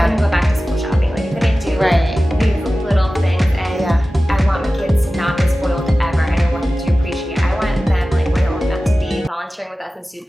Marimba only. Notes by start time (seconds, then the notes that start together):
Already playing: D#5
0.43 D#5
0.93 C5
1.17 C#5
1.67 D#5
1.92 F5
2.31 D#5
4.64 A#4
4.79 G#4
5.14 C5
5.39 C#5
5.88 C5
7.87 A#4
8.12 A#4
8.61 C#5
8.86 D#5
9.11 A#4